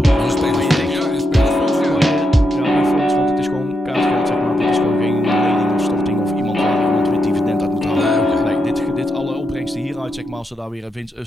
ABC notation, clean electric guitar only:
X:1
M:4/4
L:1/8
Q:1/4=92
K:D
V:1 name="Clean electric guitar"
[D,F,CE]4 [D,F,CE]2 [D,F,CE]2 | [E,G,DF] [G,DF]3 [E,G,DF]2 [E,G,DF]2 | [E,G,DF]4 [E,G,DF]4 | [D,F,CE]8 |]